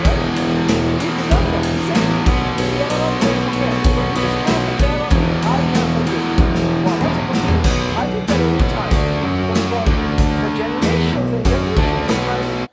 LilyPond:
<<
  \new Staff \with { instrumentName = "Overdriven electric guitar" } { \clef bass \time 4/4 \key e \major \tempo 4 = 95 <e, b, e>4. <e, b, e>4. <e, b, e>8 <b, fis b>8~ | <b, fis b>4 <b, fis b>4. <b, fis b>4 r8 | <e, b, e>4. <e, b, e>4. <e, b, e>4 | <b, fis b>8 <b, fis>8 <e b e'>8 <b, fis b>8 <d a d'>8 <fis cis' fis'>4 <d a d'>8~ |
<d a d'>4 <e b e'>8 <b, fis>8 <fis cis' fis'>8 <d a d'>8 <b, fis b>4 | }
  \new Staff \with { instrumentName = "Tuba" } { \clef bass \time 4/4 \key e \major e,,8 e,,8 e,,8 r8 e,,4 a,,8 b,,8 | b,,8 b,,8 b,,8 b,,8 b,,8 b,,8 b,,8 b,,8 | e,,8 e,,8 e,,8 r8 e,,4 e,,8 ais,,8 | b,,8 b,,8 e,8 b,,8 d,8 fis,4 d,8~ |
d,8 r8 e,8 b,,8 fis,8 d,8 b,,4 | }
  \new DrumStaff \with { instrumentName = "Drums" } \drummode { \time 4/4 <bd cymr>8 cymr8 <cymr sn>8 cymr16 sn16 <bd cymr>8 cymr8 <cymr sn>8 <bd cymr>8 | cymr8 cymr8 <cymr sn>8 cymr16 sn16 <bd cymr>8 cymr8 <cymr sn>8 <bd cymr>8 | <bd cymr>8 cymr8 <cymr sn>8 cymr8 <bd tommh>16 sn8 sn16 toml8 sn16 tomfh16 | <cymc bd>4 <hh sn>8 bd8 <hh bd>4 <hh sn>8 bd8 |
<hh bd>4 <hh sn>4 <hh bd>8 bd8 <hh sn>8 sn8 | }
>>